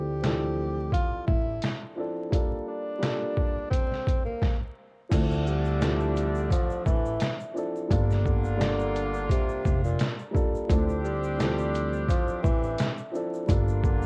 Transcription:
Already playing: upright bass D2, upright piano F3 C4 D4 E4 A4, tenor saxophone G4
0.21 upright piano E3 C4 D4 E4, snare, closed hi-hat
0.26 upright piano F3 A4
0.92 tenor saxophone F4, kick, closed hi-hat
1.27 upright bass A1, tenor saxophone E4, kick
1.62 snare, closed hi-hat
1.96 upright piano F3 C4 D4 E4
2.00 upright piano A4
2.30 upright piano G3 A#3 D4 F4, kick, closed hi-hat
2.35 upright piano A4
2.68 tenor saxophone D4
2.99 upright piano G3 A#3 D4 F4
3.03 upright piano A4, snare, closed hi-hat
3.37 kick
3.71 tenor saxophone C4, kick, closed hi-hat
3.92 snare
4.07 kick, closed hi-hat
4.25 tenor saxophone A#3
4.42 kick, snare
5.09 upright bass D2, horn section D3 A3 D4, upright piano F3 C4 D4 E4, kick, closed hi-hat, crash, shaker
5.14 upright piano A4
5.31 shaker
5.47 tenor saxophone G3, shaker
5.65 shaker
5.79 upright piano E3 C4 D4 E4, snare, closed hi-hat, shaker
5.84 upright piano F3 A4
6.00 shaker
6.16 closed hi-hat, shaker
6.35 shaker
6.50 tenor saxophone F3, kick, closed hi-hat, shaker
6.70 shaker
6.86 upright bass A1, tenor saxophone E3, kick, shaker
7.06 shaker
7.20 snare, closed hi-hat, shaker
7.40 shaker
7.54 upright piano F3 C4 D4 E4, shaker
7.58 upright piano A4
7.76 shaker
7.88 upright bass G1, upright piano G3 A#3 D4 F4, horn section A#3 D4 F4, kick, closed hi-hat, shaker
7.93 upright piano A4
8.10 snare, shaker
8.25 tenor saxophone D3, kick, shaker
8.44 shaker
8.57 upright piano G3 A#3 D4 F4
8.61 upright piano A4, snare, closed hi-hat, shaker
8.79 shaker
8.95 closed hi-hat, shaker
9.14 shaker
9.29 tenor saxophone C3, kick, closed hi-hat, shaker
9.49 shaker
9.65 upright bass F1, kick, shaker
9.84 tenor saxophone A#2, shaker
9.99 snare, closed hi-hat, shaker
10.19 shaker
10.31 upright piano G3 A#3 D4 F4, kick
10.35 upright piano A4, shaker
10.55 shaker
10.67 upright bass D2, upright piano F3 C4 D4 E4, horn section C4 D4 G4, kick, closed hi-hat, shaker
10.72 upright piano A4
10.89 shaker
11.04 tenor saxophone G3, shaker
11.23 shaker
11.38 upright piano E3 C4 D4 E4, snare, closed hi-hat, shaker
11.42 upright piano F3 A4
11.58 shaker
11.74 closed hi-hat, shaker
11.93 shaker
12.08 tenor saxophone F3, kick, closed hi-hat, shaker
12.28 shaker
12.43 upright bass A1, tenor saxophone E3, kick, shaker
12.46 shaker
12.63 shaker
12.78 snare, closed hi-hat, shaker
12.98 shaker
13.12 upright piano F3 C4 D4 E4, shaker
13.16 upright piano A4
13.33 shaker
13.46 upright bass G1, upright piano G3 A#3 D4 F4, horn section A#3 D4 F4, kick, closed hi-hat, shaker
13.51 upright piano A4
13.68 shaker
13.84 tenor saxophone D3, kick, shaker
14.02 shaker

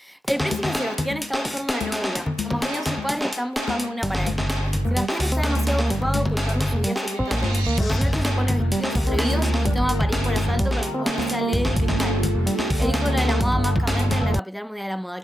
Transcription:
0.28 kick, closed hi-hat
0.40 snare, low conga
0.51 kick, closed hi-hat, high conga
0.63 snare, low conga
0.75 snare, closed hi-hat
0.98 closed hi-hat, low conga
1.10 high conga
1.22 closed hi-hat
1.34 snare
1.45 kick, open hi-hat
1.57 closed hi-hat
1.69 snare, closed hi-hat
1.80 closed hi-hat, high conga
1.92 snare, closed hi-hat
2.04 snare
2.15 kick, closed hi-hat
2.26 low conga
2.38 closed hi-hat, high conga
2.50 kick, low conga
2.62 snare, closed hi-hat
2.74 closed hi-hat
2.86 snare, closed hi-hat, low conga
2.97 high conga
3.09 kick, closed hi-hat
3.21 snare
3.33 closed hi-hat
3.56 snare, closed hi-hat
3.68 snare, high conga
3.80 closed hi-hat
4.03 picked electric bass G1, reed electric piano G3, kick, closed hi-hat
4.14 snare, low conga
4.26 kick, closed hi-hat, high conga
4.38 snare, low conga
4.50 snare, closed hi-hat
4.73 closed hi-hat, low conga
4.85 picked electric bass F1, reed electric piano A#3, high conga
4.97 reed electric piano G3, closed hi-hat
5.08 reed electric piano G4, snare
5.20 picked electric bass D2, kick, open hi-hat
5.32 reed electric piano C4, closed hi-hat
5.43 reed electric piano A#3, snare, closed hi-hat
5.55 closed hi-hat, high conga
5.67 snare, closed hi-hat
5.79 reed electric piano A#3, snare
5.90 picked electric bass G1, reed electric piano G3, kick, closed hi-hat
6.02 low conga
6.14 closed hi-hat, high conga
6.26 kick, low conga
6.37 snare, closed hi-hat
6.49 closed hi-hat
6.60 snare, closed hi-hat, low conga
6.72 picked electric bass F1, reed electric piano A#3, high conga
6.84 reed electric piano G3, closed hi-hat, reverse cymbal
6.96 reed electric piano G4, snare
7.08 closed hi-hat
7.19 reed electric piano C4, muted picked electric bass stroke
7.31 picked electric bass A#1, reed electric piano A#3, snare, closed hi-hat
7.43 picked electric bass G1, snare, high conga
7.55 closed hi-hat
7.66 picked electric bass D2, reed electric piano A#3
7.78 picked electric bass G1, analog synth pad D3 G3 A#3 F4 A#4, reed electric piano G3, kick, closed hi-hat, crash, high conga
7.90 snare, low conga
8.01 kick, closed hi-hat
8.13 snare, high conga, low conga
8.25 snare, closed hi-hat
8.48 closed hi-hat, high conga, low conga
8.60 picked electric bass F1, reed electric piano A#3
8.72 reed electric piano G3, closed hi-hat
8.83 reed electric piano G4, snare, high conga
8.95 picked electric bass D2, kick, open hi-hat
9.07 reed electric piano C4, closed hi-hat
9.19 reed electric piano A#3, snare, closed hi-hat
9.30 closed hi-hat, high conga
9.42 snare, closed hi-hat
9.54 reed electric piano A#3, snare
9.65 picked electric bass G1, reed electric piano G3, kick, closed hi-hat, high conga
9.78 low conga
9.89 closed hi-hat
10.00 kick, high conga, low conga
10.12 snare, closed hi-hat
10.24 closed hi-hat
10.36 snare, closed hi-hat, high conga, low conga
10.48 picked electric bass F1, reed electric piano A#3
10.59 reed electric piano G3, kick, closed hi-hat
10.71 reed electric piano G4, snare, high conga
10.83 closed hi-hat
10.94 reed electric piano C4
11.06 reed electric piano A#3, snare, closed hi-hat
11.18 snare, high conga
11.30 closed hi-hat
11.41 reed electric piano A#3
11.53 picked electric bass G1, reed electric piano G3, analog synth pad A4, kick, closed hi-hat, high conga
11.65 snare, low conga
11.76 kick, closed hi-hat
11.88 snare, high conga, low conga
12.00 snare, closed hi-hat
12.23 closed hi-hat, high conga, low conga
12.35 picked electric bass F1, reed electric piano A#3
12.47 reed electric piano G3, closed hi-hat
12.58 reed electric piano G4, snare, high conga
12.70 picked electric bass D2, kick, open hi-hat
12.82 reed electric piano C4, closed hi-hat
12.93 reed electric piano A#3, snare, closed hi-hat
13.06 closed hi-hat, high conga
13.17 snare, closed hi-hat
13.29 reed electric piano A#3, snare
13.40 picked electric bass G1, reed electric piano G3, kick, closed hi-hat, high conga
13.52 low conga
13.64 closed hi-hat
13.76 kick, high conga, low conga
13.87 snare, closed hi-hat
13.99 closed hi-hat
14.11 snare, closed hi-hat, high conga, low conga
14.23 picked electric bass F1, reed electric piano A#3
14.34 reed electric piano G3, kick, closed hi-hat

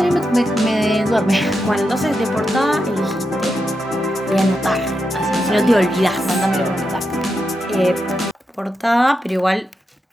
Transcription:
Already playing: analog synth pad G2 D3 B3 G4
0.00 supersaw synth G3 B3 D4 G4 E5
0.10 grand piano G2 D3 G3 B3 G4, cabasa
0.23 supersaw synth G3 B3 D4 G4 B4, cabasa
0.34 cabasa
0.46 grand piano G2 D3 G3 B3 G4, soft synth lead D5, cabasa
0.58 supersaw synth G3 B3 D4 G4 B4, soft synth lead D5, snare, cabasa
0.81 grand piano G2 D3 G3 B3 A4, soft synth lead E5, cabasa
0.94 cabasa
1.05 grand piano G2 D3 G3 B3 G4, supersaw synth G3 B3 D4 G4 B4, analog synth pad A4, cabasa
1.18 cabasa
1.30 soft synth lead D5, cabasa
1.41 grand piano G2 D3 G3 B3 B4, supersaw synth G3 B3 D4 G4 B4, soft synth lead D5, cabasa
1.53 snare, cabasa
1.65 grand piano G2 D3 G3 B3 G4, cabasa
1.77 cabasa
1.89 supersaw synth G3 B3 D4 G4 E5, cabasa
2.01 grand piano G2 D3 G3 B3 G4, cabasa
2.13 supersaw synth G3 B3 D4 G4 B4, snare, cabasa
2.25 soft synth lead B4, cabasa
2.36 grand piano G2 D3 G3 B3 G4, soft synth lead A4, cabasa
2.49 supersaw synth G3 B3 D4 G4 B4, snare, cabasa
2.61 cabasa
2.72 grand piano D3 G3 B3 A4, cabasa
2.85 cabasa
2.96 analog synth pad C2 C3 E4 G4, grand piano E3 G3 C4 G4, supersaw synth G3 C4 E4 G4 C5, cabasa
3.08 cabasa
3.20 cabasa
3.31 grand piano E3 G3 C4 C5, supersaw synth G3 C4 E4 G4 C5, cabasa
3.44 snare, cabasa
3.55 grand piano E3 G3 C4 G4, cabasa
3.68 cabasa
3.80 supersaw synth G3 C4 E4 G4 E5, cabasa
3.91 grand piano E3 G3 C4 G4, cabasa
4.03 supersaw synth G3 C4 E4 G4 C5, cabasa
4.15 cabasa
4.27 grand piano E3 G3 C4 G4, soft synth lead D5, cabasa
4.39 supersaw synth G3 C4 E4 G4 C5, soft synth lead D5, snare, cabasa
4.62 grand piano E3 G3 C4 A4, soft synth lead E5, cabasa
4.75 cabasa
4.86 grand piano E3 G3 C4 G4, supersaw synth G3 C4 E4 G4 C5, analog synth pad A4, cabasa
4.99 cabasa
5.11 soft synth lead A5, cabasa
5.22 grand piano E3 G3 C4 C5, supersaw synth G3 C4 E4 G4 C5, cabasa
5.34 snare, cabasa
5.46 grand piano E3 G3 C4 G4, cabasa
5.58 cabasa
5.70 supersaw synth G3 C4 E4 G4 E5, cabasa
5.81 grand piano E3 G3 C4 G4, cabasa
5.94 supersaw synth G3 C4 E4 G4 C5, snare, cabasa
6.06 supersaw synth G3 C4 E4 G4 D5, cabasa
6.17 grand piano E3 G3 C4 G4, supersaw synth G3 C4 E4 G4 E5, cabasa
6.30 soft synth lead G5, snare, cabasa
6.42 supersaw synth G3 C4 E4 G4 E5, cabasa
6.53 grand piano E3 G3 C4 A4, supersaw synth G3 C4 E4 G4 A4, cabasa
6.65 supersaw synth G3 C4 E4 G4 D5, cabasa
6.77 analog synth pad E2 E3 B3 G4, grand piano E3 G3 B3 G4, supersaw synth G3 B3 E4 G4 B4, cabasa
6.89 cabasa
7.01 cabasa
7.12 grand piano E3 G3 B3 B4, supersaw synth G3 B3 E4 G4 B4, cabasa
7.25 snare, cabasa
7.36 grand piano E3 G3 B3 G4, cabasa
7.49 cabasa
7.61 supersaw synth G3 B3 E4 G4 E5, cabasa
7.72 grand piano E3 G3 B3 G4, cabasa
7.84 supersaw synth G3 B3 E4 G4 B4, cabasa
7.96 cabasa
8.08 grand piano E3 G3 B3 G4, soft synth lead D5, cabasa
8.20 supersaw synth G3 B3 E4 G4 B4, soft synth lead D5, snare, cabasa

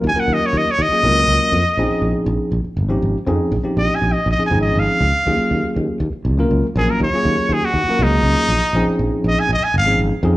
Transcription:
0.04 fretless electric bass D#2
0.08 muted trumpet G#5
0.15 tine electric piano F#3 A#3 C#4 F4 A#4, muted fretless electric bass stroke
0.20 muted trumpet F#5
0.28 fretless electric bass D#2
0.33 muted trumpet D#5
0.46 muted trumpet C#5
0.53 fretless electric bass D#2
0.57 muted trumpet D#5
0.71 muted trumpet C#5
0.79 fretless electric bass D#2, muted trumpet D#5
0.91 tine electric piano F#3 A#3 C#4 F4 G#4, muted fretless electric bass stroke
1.03 fretless electric bass C#2, tine electric piano F#3 A#3 C#4 F4 A#4
1.27 fretless electric bass C#2
1.40 muted fretless electric bass stroke
1.52 fretless electric bass F2
1.77 fretless electric bass A#1, tine electric piano F3 C4 C#4 D#4 G#4
1.91 muted fretless electric bass stroke
2.02 fretless electric bass A#1
2.26 fretless electric bass A#1
2.52 fretless electric bass A#1
2.64 muted fretless electric bass stroke
2.77 fretless electric bass G#1
2.89 tine electric piano F3 C4 C#4 D#4 G4
3.02 fretless electric bass G#1
3.15 muted fretless electric bass stroke
3.26 fretless electric bass F2, tine electric piano F3 C4 C#4 D#4 G#4
3.52 fretless electric bass A#1
3.63 tine electric piano F3 C4 C#4 D#4 G4, muted fretless electric bass stroke
3.77 fretless electric bass A#1, muted trumpet D#5
3.95 muted trumpet G#5
4.02 fretless electric bass A#1
4.12 muted trumpet D#5
4.26 fretless electric bass A#1
4.31 muted trumpet D#5
4.38 tine electric piano F3 C4 C#4 D#4 G#4, muted fretless electric bass stroke
4.46 muted trumpet G#5
4.51 fretless electric bass G#1, tine electric piano F3 C4 C#4 D#4 G#4
4.62 muted trumpet D#5
4.76 fretless electric bass G#1, muted trumpet F5
5.01 fretless electric bass C#2
5.26 fretless electric bass D#2, tine electric piano F#3 A#3 C#4 F4 G#4
5.40 muted fretless electric bass stroke
5.51 fretless electric bass D#2
5.76 fretless electric bass D#2
6.00 fretless electric bass D#2
6.13 muted fretless electric bass stroke
6.25 fretless electric bass C#2
6.38 tine electric piano F#3 A#3 C#4 F4 A#4
6.51 fretless electric bass C#2
6.63 muted fretless electric bass stroke
6.76 fretless electric bass A#1, tine electric piano F#3 A#3 C#4 F4 A#4, muted trumpet G#4
6.90 muted trumpet A#4
7.00 fretless electric bass D#2, muted trumpet C#5
7.13 tine electric piano F#3 A#3 C#4 F4 G#4, muted fretless electric bass stroke
7.25 fretless electric bass D#2
7.49 fretless electric bass D#2
7.53 muted trumpet G#4
7.65 muted trumpet F#4
7.74 fretless electric bass D#2
7.87 tine electric piano F#3 A#3 C#4 F4 A#4, muted fretless electric bass stroke
7.99 fretless electric bass C#2, tine electric piano F#3 A#3 C#4 F4 G#4, muted trumpet D#4
8.23 fretless electric bass C#2
8.36 muted fretless electric bass stroke
8.48 fretless electric bass A#1
8.73 fretless electric bass A#1, tine electric piano F3 C4 C#4 D#4 G#4
8.99 fretless electric bass A#1
9.24 fretless electric bass A#1, muted trumpet D#5
9.40 muted trumpet G#5
9.49 fretless electric bass A#1, muted trumpet D#5
9.61 muted trumpet G#5, muted fretless electric bass stroke
9.74 fretless electric bass G#1, muted trumpet F5
9.86 tine electric piano F3 C4 C#4 D#4 G#4
9.99 fretless electric bass G#1
10.12 muted fretless electric bass stroke
10.23 fretless electric bass F2, tine electric piano F3 C4 C#4 D#4 G#4

